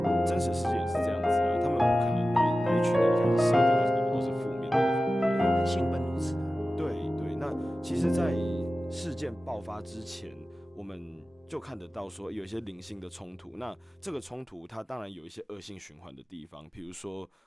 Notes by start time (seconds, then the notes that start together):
0.04 F2 G#4 C5 F5
0.35 C3
0.65 G#3 G5
0.95 C4 D#5
1.24 G#3 G#4 C5 F5
1.53 F4
1.80 A#2 D#5 F5 G#5
2.11 F3
2.36 D#4 A#5
2.66 F3 C5
2.95 D#4 F4 A#4 C#5
3.24 A#2
3.38 D#5
3.53 C3 G#4 C5 F5
3.81 G#3
4.12 C3
4.41 G#3
4.72 C3 A#4 E5 G5
5.07 G3
5.22 E5
5.39 F2 G#4 C5 F5
5.78 C3
6.17 D#3
6.57 G#3
7.02 D#3
7.51 C4
7.90 F2
7.95 C3
8.01 F3 C5
8.06 C4
8.11 D#4
8.18 G#4